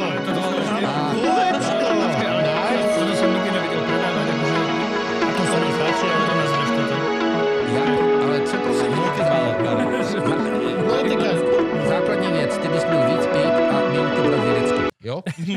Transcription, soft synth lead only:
0, 0, Header, 1, 2, 480
1, 0, Start_track
1, 0, Tempo, 530973
1, 875, Time_signature, 4, 2, 24, 8
1, 13467, End_track
2, 0, Start_track
2, 0, Title_t, "Soft synth lead"
2, 0, Program_c, 0, 80
2, 1114, Note_on_c, 0, 78, 102
2, 1356, Note_on_c, 0, 76, 97
2, 1370, Note_off_c, 0, 78, 0
2, 1418, Note_on_c, 0, 78, 82
2, 1432, Note_off_c, 0, 76, 0
2, 1481, Note_on_c, 0, 76, 101
2, 1495, Note_off_c, 0, 78, 0
2, 1835, Note_on_c, 0, 75, 99
2, 1849, Note_off_c, 0, 76, 0
2, 2792, Note_off_c, 0, 75, 0
2, 2797, Note_on_c, 0, 73, 82
2, 3243, Note_off_c, 0, 73, 0
2, 4953, Note_on_c, 0, 70, 92
2, 5401, Note_off_c, 0, 70, 0
2, 5433, Note_on_c, 0, 73, 109
2, 5658, Note_off_c, 0, 73, 0
2, 5675, Note_on_c, 0, 73, 101
2, 6122, Note_off_c, 0, 73, 0
2, 6332, Note_on_c, 0, 70, 82
2, 6392, Note_on_c, 0, 68, 126
2, 6405, Note_off_c, 0, 70, 0
2, 8070, Note_off_c, 0, 68, 0
2, 8075, Note_on_c, 0, 71, 101
2, 8312, Note_on_c, 0, 76, 107
2, 8326, Note_off_c, 0, 71, 0
2, 8552, Note_on_c, 0, 73, 110
2, 8566, Note_off_c, 0, 76, 0
2, 8791, Note_on_c, 0, 71, 95
2, 8805, Note_off_c, 0, 73, 0
2, 9032, Note_on_c, 0, 69, 90
2, 9046, Note_off_c, 0, 71, 0
2, 9273, Note_on_c, 0, 68, 100
2, 9286, Note_off_c, 0, 69, 0
2, 9685, Note_off_c, 0, 68, 0
2, 9690, Note_on_c, 0, 71, 74
2, 9751, Note_on_c, 0, 69, 96
2, 9765, Note_off_c, 0, 71, 0
2, 10231, Note_on_c, 0, 71, 98
2, 10245, Note_off_c, 0, 69, 0
2, 10470, Note_on_c, 0, 73, 114
2, 10484, Note_off_c, 0, 71, 0
2, 11191, Note_on_c, 0, 74, 100
2, 11205, Note_off_c, 0, 73, 0
2, 11424, Note_off_c, 0, 74, 0
2, 11429, Note_on_c, 0, 76, 103
2, 11878, Note_off_c, 0, 76, 0
2, 11909, Note_on_c, 0, 73, 97
2, 12149, Note_on_c, 0, 76, 100
2, 12163, Note_off_c, 0, 73, 0
2, 12390, Note_on_c, 0, 73, 107
2, 12404, Note_off_c, 0, 76, 0
2, 12630, Note_on_c, 0, 71, 91
2, 12643, Note_off_c, 0, 73, 0
2, 12870, Note_on_c, 0, 69, 95
2, 12884, Note_off_c, 0, 71, 0
2, 13113, Note_on_c, 0, 68, 96
2, 13126, Note_off_c, 0, 69, 0
2, 13467, Note_off_c, 0, 68, 0
2, 13467, End_track
0, 0, End_of_file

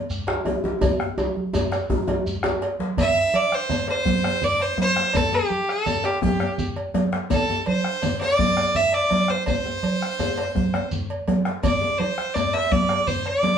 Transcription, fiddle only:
0, 0, Header, 1, 2, 480
1, 0, Start_track
1, 0, Key_signature, 0, "major"
1, 0, Tempo, 360577
1, 1088, Time_signature, 12, 3, 24, 8
1, 18071, End_track
2, 0, Start_track
2, 0, Title_t, "Fiddle"
2, 0, Program_c, 0, 110
2, 3992, Note_on_c, 0, 76, 92
2, 4457, Note_on_c, 0, 74, 94
2, 4477, Note_off_c, 0, 76, 0
2, 4708, Note_on_c, 0, 72, 94
2, 4728, Note_off_c, 0, 74, 0
2, 5179, Note_off_c, 0, 72, 0
2, 5188, Note_on_c, 0, 72, 94
2, 5910, Note_on_c, 0, 74, 93
2, 5930, Note_off_c, 0, 72, 0
2, 6149, Note_on_c, 0, 72, 83
2, 6169, Note_off_c, 0, 74, 0
2, 6379, Note_off_c, 0, 72, 0
2, 6404, Note_on_c, 0, 72, 96
2, 6877, Note_on_c, 0, 69, 84
2, 6897, Note_off_c, 0, 72, 0
2, 7105, Note_on_c, 0, 67, 80
2, 7125, Note_off_c, 0, 69, 0
2, 7593, Note_on_c, 0, 69, 91
2, 7613, Note_off_c, 0, 67, 0
2, 8053, Note_on_c, 0, 67, 77
2, 8073, Note_off_c, 0, 69, 0
2, 8276, Note_off_c, 0, 67, 0
2, 8284, Note_on_c, 0, 67, 71
2, 8789, Note_off_c, 0, 67, 0
2, 9736, Note_on_c, 0, 69, 82
2, 10179, Note_off_c, 0, 69, 0
2, 10214, Note_on_c, 0, 72, 91
2, 10881, Note_off_c, 0, 72, 0
2, 10930, Note_on_c, 0, 74, 100
2, 11656, Note_on_c, 0, 76, 96
2, 11676, Note_off_c, 0, 74, 0
2, 11900, Note_on_c, 0, 74, 96
2, 11920, Note_off_c, 0, 76, 0
2, 12378, Note_on_c, 0, 72, 88
2, 12398, Note_off_c, 0, 74, 0
2, 12605, Note_off_c, 0, 72, 0
2, 12613, Note_on_c, 0, 72, 89
2, 14476, Note_off_c, 0, 72, 0
2, 15492, Note_on_c, 0, 74, 81
2, 15954, Note_on_c, 0, 72, 86
2, 15974, Note_off_c, 0, 74, 0
2, 16433, Note_on_c, 0, 74, 74
2, 16453, Note_off_c, 0, 72, 0
2, 16686, Note_on_c, 0, 76, 82
2, 16706, Note_off_c, 0, 74, 0
2, 16930, Note_on_c, 0, 74, 89
2, 16950, Note_off_c, 0, 76, 0
2, 17401, Note_on_c, 0, 72, 84
2, 17421, Note_off_c, 0, 74, 0
2, 17662, Note_on_c, 0, 74, 88
2, 17682, Note_off_c, 0, 72, 0
2, 18071, Note_off_c, 0, 74, 0
2, 18071, End_track
0, 0, End_of_file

